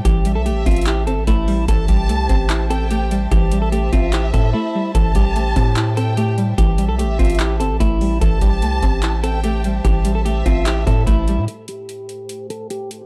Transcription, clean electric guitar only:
X:1
M:4/4
L:1/16
Q:1/4=147
K:Am
V:1 name="Clean electric guitar"
G3 A G2 F2 G2 A2 E4 | A2 G8 A2 G2 z2 | G3 A G2 F2 G2 A2 E4 | A2 G8 A2 G2 z2 |
G3 A G2 F2 G2 A2 E4 | A2 G8 A2 G2 z2 | G3 A G2 F2 G2 A2 E4 | A2 G8 A2 G2 z2 |]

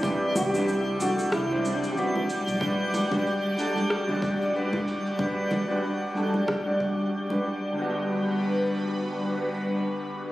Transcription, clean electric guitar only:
X:1
M:4/4
L:1/16
Q:"Swing 16ths" 1/4=93
K:G
V:1 name="Clean electric guitar"
[E,CDB]3 [E,CDB] z2 [E,CDA] z2 [E,CDc]3 [E,CDB] z3 | [G,DFB]3 [G,DFB] z2 [G,DFA] z2 [G,DFd]3 [G,DFB] z3 | [G,DFB]3 [G,DFB] z2 [G,DFA] z2 [G,DFd]3 z [G,DFB] z2 | [D,G,B,F]16 |]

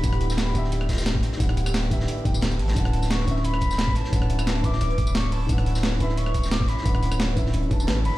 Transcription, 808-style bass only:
X:1
M:4/4
L:1/8
Q:1/4=176
K:D
V:1 name="808-style bass" clef=bass
D,,,3 D,,,4 z | D,,,3 D,,, z D,,,2 A,,, | D,,,3 D,,,4 z | D,,,3 D,,, D,,,4 |
D,,,3 D,,,4 z | D,,,3 D,,, D,,,2 A,,, F,,, |]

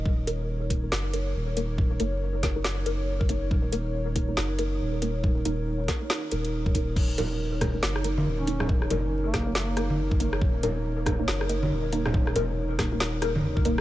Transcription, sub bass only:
X:1
M:4/4
L:1/8
Q:"Swing 16ths" 1/4=139
K:Ebm
V:1 name="Sub bass" clef=bass
E,,,4 G,,,2 E,,,2- | E,,, G,,,6 G,,, | E,,,4 G,,,2 E,,,2- | E,,, E,,,2 z2 E,,,3 |
E,,,4 G,,,2 E,,,2- | E,,, G,,,6 G,,, | E,,,4 G,,,2 E,,,2- | E,,, _F,,,2 E,,,4 E,,, |]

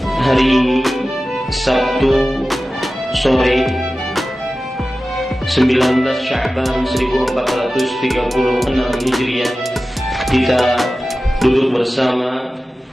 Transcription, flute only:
X:1
M:4/4
L:1/8
Q:1/4=145
K:Em
V:1 name="Flute"
b3 a g a3 | g2 z4 z f | g3 f e g3 | f2 z2 e2 z2 |
b3 a g a3 | g2 z4 z f | g3 f e g3 |]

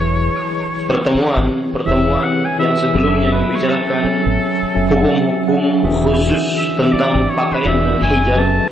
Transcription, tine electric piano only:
X:1
M:4/4
L:1/16
Q:"Swing 16ths" 1/4=83
K:F#m
V:1 name="Tine electric piano"
[E,EGBc]4 z6 [E,EGBc]3 z [E,EGBe]2 | [F,CGAe]4 z2 [F,CAcg]3 z [F,CAeg]3 z [F,CGAf]2 | [E,DFGe]6 z4 [E,DFGd]2 z2 [F,CGABe]2 |]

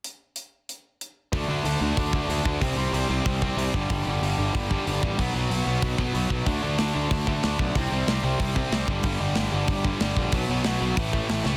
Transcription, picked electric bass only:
X:1
M:4/4
L:1/8
Q:1/4=187
K:D
V:1 name="Picked electric bass" clef=bass
z8 | D,, D,, D,, D,, D,,2 D,, D,, | =C,, C,, C,, C,, C,,2 C,, G,,, | G,,, G,,, G,,, G,,, G,,,2 G,,, A,,, |
B,,, B,,, B,,, B,,, B,,,2 B,,, B,,, | D,, D,, D,, D,, D,,2 D,, B,,, | =C,, C,, C,, C,, C,,2 C,, G,,, | G,,, G,,, G,,, G,,, G,,,2 G,,, _B,,, |
B,,, B,,, B,,, B,,, A,,,2 A,,, C,, |]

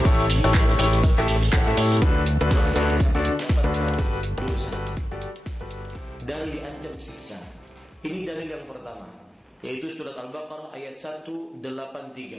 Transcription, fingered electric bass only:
X:1
M:4/4
L:1/16
Q:"Swing 16ths" 1/4=122
K:Amix
V:1 name="Fingered electric bass" clef=bass
A,,,3 A,,,3 A,,,3 A,,,3 z A,, A,,2 | D,,3 D,,3 D,,3 D,, z3 D,,3 | G,,,3 G,,,3 G,,,3 G,,, z3 G,,,3 | z3 =C,,3 C,,3 C,, z3 C,,3 |
z3 A,,,3 A,,,3 A,,, z3 A,,,3 |]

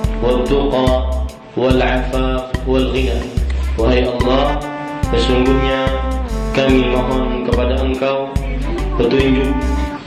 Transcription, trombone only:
X:1
M:4/4
L:1/16
Q:"Swing 16ths" 1/4=72
K:Flyd
V:1 name="Trombone"
A,4 z12 | z4 C D D2 C2 C4 A,2- | A,6 z4 D6 |]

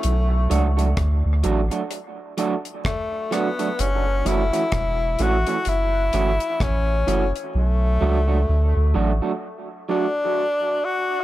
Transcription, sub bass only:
X:1
M:4/4
L:1/16
Q:"Swing 16ths" 1/4=64
K:Bm
V:1 name="Sub bass" clef=bass
B,,,2 C,,2 D,, D,, A,,, z8 z | F,,,2 F,,, z E,,,2 A,,, z F,,,2 G,,, z A,,,2 F,,, z | B,,,2 C,,2 D,, D,, A,,, z8 z |]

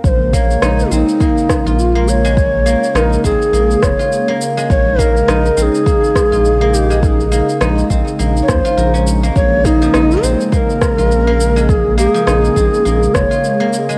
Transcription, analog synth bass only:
X:1
M:4/4
L:1/16
Q:"Swing 16ths" 1/4=103
K:Bbm
V:1 name="Analog synth bass" clef=bass
B,,,4 B,,, z B,,, z4 B,,,4- B,,,- | B,,,3 z B,,, z B,,, z B,,, z F,,, z4 z | B,,,4 B,,, z B,,, z4 B,,,4- B,,,- | B,,,3 z B,,, z B,,, z B,,, z E,, z B,,,4 |
B,,,4 B,,, z B,,, z4 B,,,4- B,,,- | B,,,3 z B,,, z B,,, z B,,, z F,,, z4 z |]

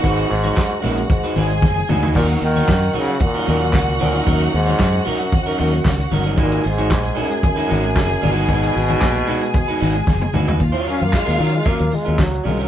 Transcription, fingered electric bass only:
X:1
M:4/4
L:1/16
Q:1/4=114
K:Ebm
V:1 name="Fingered electric bass" clef=bass
A,,,2 A,,,2 z2 B,,,2 z2 A,,,2 G,,,2 =D,,2 | E,,2 E,,2 G,,2 z4 E,,2 D,,2 =D,,2 | E,,2 E,,2 G,,2 z4 E,,2 D,,2 =G,,,2 | A,,,2 A,,,2 B,,,2 z4 A,,,2 G,,,2 =G,,,2 |
A,,,2 A,,,2 B,,,2 z4 A,,,2 G,,,2 =D,,2 | E,, z2 G,, z E,, E,2 z E,, z E,, D,,2 =C,,2 |]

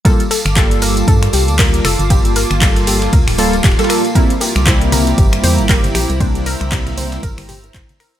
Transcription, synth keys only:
X:1
M:4/4
L:1/16
Q:"Swing 16ths" 1/4=117
K:Gdor
V:1 name="Synth keys"
[G,B,FA] z3 [G,B,FA]8 [G,B,FB]2 z2 | [G,B,FG]2 z2 [G,B,FA]6 [G,B,FA] z2 [G,B,FA]2 z | [G,B,CE] z3 [G,B,CE]8 [G,B,CG]2 z2 | [G,B,CD]2 z2 [G,B,CE]6 z6 |]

